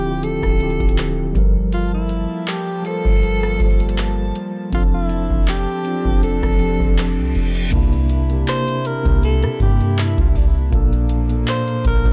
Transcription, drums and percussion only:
0.23 closed hi-hat medium
0.43 kick medium
0.43 cross-stick medium
0.60 closed hi-hat soft
0.70 closed hi-hat soft
0.80 kick medium
0.80 closed hi-hat medium
0.89 closed hi-hat medium
0.98 clap loud
0.98 closed hi-hat medium
1.35 kick loud
1.35 closed hi-hat medium
1.72 closed hi-hat medium
2.09 closed hi-hat medium
2.47 clap loud
2.47 closed hi-hat medium
2.85 closed hi-hat medium
3.05 kick loud
3.23 closed hi-hat medium
3.43 cross-stick medium
3.60 kick medium
3.60 closed hi-hat soft
3.70 closed hi-hat medium
3.80 closed hi-hat medium
3.89 closed hi-hat medium
3.98 clap loud
3.98 closed hi-hat medium
4.35 closed hi-hat medium
4.73 kick loud
4.73 closed hi-hat medium
5.09 closed hi-hat medium
5.30 kick medium
5.47 clap loud
5.47 closed hi-hat medium
5.85 closed hi-hat medium
6.05 kick loud
6.23 closed hi-hat medium
6.43 kick medium
6.43 cross-stick loud
6.59 closed hi-hat medium
6.80 kick loud
6.98 clap loud
6.98 closed hi-hat medium
7.35 closed hi-hat soft
7.55 closed hi-hat medium
7.73 kick loud
7.73 closed hi-hat medium
7.73 crash loud
7.93 closed hi-hat medium
8.09 closed hi-hat medium
8.30 closed hi-hat soft
8.48 clap loud
8.68 closed hi-hat medium
8.85 closed hi-hat medium
9.05 kick loud
9.05 closed hi-hat medium
9.23 closed hi-hat medium
9.43 cross-stick medium
9.43 closed hi-hat soft
9.60 kick medium
9.60 closed hi-hat medium
9.81 closed hi-hat medium
9.98 clap loud
9.98 closed hi-hat medium
10.18 kick medium
10.18 closed hi-hat medium
10.35 kick loud
10.35 open hi-hat medium
10.72 kick loud
10.72 closed hi-hat medium
10.93 closed hi-hat medium
11.09 closed hi-hat medium
11.29 closed hi-hat medium
11.48 clap loud
11.68 closed hi-hat medium
11.85 kick medium
11.85 closed hi-hat medium
12.05 kick loud
12.05 closed hi-hat medium

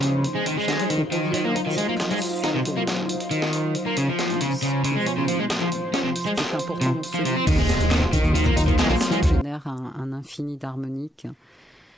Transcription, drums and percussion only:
0.03 closed hi-hat medium
0.24 closed hi-hat medium
0.46 closed hi-hat medium
0.68 snare soft
0.68 closed hi-hat medium
0.79 closed hi-hat soft
0.90 closed hi-hat medium
1.12 closed hi-hat medium
1.34 closed hi-hat medium
1.56 closed hi-hat medium
1.78 closed hi-hat medium
2.00 snare medium
2.00 closed hi-hat medium
2.11 closed hi-hat soft
2.22 closed hi-hat medium
2.44 snare soft
2.44 closed hi-hat medium
2.65 closed hi-hat medium
2.87 snare soft
2.87 closed hi-hat medium
3.09 closed hi-hat medium
3.20 closed hi-hat soft
3.31 closed hi-hat medium
3.42 snare soft
3.53 closed hi-hat medium
3.75 closed hi-hat medium
3.97 closed hi-hat medium
4.19 snare soft
4.19 closed hi-hat medium
4.30 closed hi-hat soft
4.41 closed hi-hat medium
4.63 closed hi-hat medium
4.84 closed hi-hat medium
5.06 closed hi-hat medium
5.28 closed hi-hat medium
5.50 snare medium
5.50 closed hi-hat medium
5.72 closed hi-hat medium
5.94 snare soft
5.94 closed hi-hat medium
6.16 closed hi-hat medium
6.38 snare loud
6.38 closed hi-hat medium
6.59 closed hi-hat medium
6.81 closed hi-hat medium
7.03 closed hi-hat medium
7.25 closed hi-hat medium
7.47 kick loud
7.47 closed hi-hat medium
7.47 crash medium
7.47 shaker soft
7.69 snare soft
7.69 closed hi-hat medium
7.69 open hi-hat medium
7.69 shaker medium
7.80 closed hi-hat soft
7.80 shaker soft
7.91 snare loud
7.91 clap loud
7.91 closed hi-hat medium
7.91 shaker soft
8.13 kick loud
8.13 closed hi-hat medium
8.13 open hi-hat medium
8.13 shaker medium
8.24 shaker soft
8.35 closed hi-hat medium
8.35 shaker soft
8.46 kick medium
8.57 closed hi-hat medium
8.57 open hi-hat medium
8.57 shaker medium
8.68 kick loud
8.68 shaker soft
8.79 snare loud
8.79 clap loud
8.79 closed hi-hat medium
8.79 shaker soft
8.90 shaker soft
9.01 snare medium
9.01 closed hi-hat medium
9.01 open hi-hat medium
9.01 shaker medium
9.12 closed hi-hat soft
9.12 shaker soft
9.23 kick loud
9.23 closed hi-hat medium
9.23 shaker soft

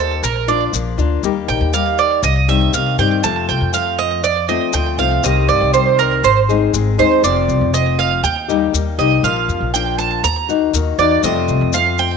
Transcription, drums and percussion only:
0.24 maracas medium
0.48 maracas soft
0.74 maracas medium
0.99 maracas soft
1.23 maracas medium
1.49 maracas soft
1.74 maracas medium
1.98 maracas soft
2.23 maracas medium
2.49 maracas soft
2.74 maracas medium
2.99 maracas soft
3.24 maracas medium
3.49 maracas soft
3.74 maracas medium
3.99 maracas soft
4.24 maracas medium
4.49 maracas soft
4.73 maracas medium
4.98 maracas soft
5.24 maracas medium
5.49 maracas soft
5.74 maracas medium
5.99 maracas soft
6.24 maracas medium
6.50 maracas soft
6.74 maracas medium
6.99 maracas soft
7.24 maracas medium
7.49 maracas soft
7.74 maracas medium
8.00 maracas soft
8.24 maracas medium
8.49 maracas soft
8.74 maracas medium
8.99 maracas soft
9.24 maracas medium
9.49 maracas soft
9.75 maracas medium
10.00 maracas soft
10.24 maracas medium
10.49 maracas soft
10.74 maracas medium
10.99 maracas soft
11.23 maracas medium
11.48 maracas soft
11.73 maracas medium
11.98 maracas soft

